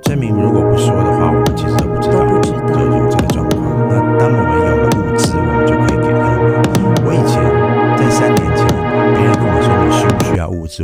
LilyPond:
<<
  \new Staff \with { instrumentName = "Supersaw synth" } { \time 4/4 \key gis \minor \tempo 4 = 139 << { gis'1~ | gis'1 | ais'1~ | ais'1 |
gis'1~ | gis'1 | } \\ { <ais, b, dis'>1~ | <ais, b, dis'>1~ | <ais, b, dis'>1~ | <ais, b, dis'>1~ |
<ais, b, dis'>1~ | <ais, b, dis'>1 | } >> }
  \new DrumStaff \with { instrumentName = "Drums" } \drummode { \time 4/4 bd4 r4 r4 r16 bd8. | bd4 r8 bd8 r4 r16 bd16 bd8 | bd4 r4 r4 r16 bd8. | bd4 r8 bd8 r4 r16 bd16 bd8 |
bd4 r4 r4 r16 bd8. | bd4 r8 bd8 r4 r16 bd16 bd8 | }
>>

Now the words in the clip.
村民如果不说的话，我们其实都不知道，都不知道。有有这个状况。哦、那当我们有了物资，我们就可以给他们。嗯，我以前。在三年前，别人跟我说，你需不需要物质？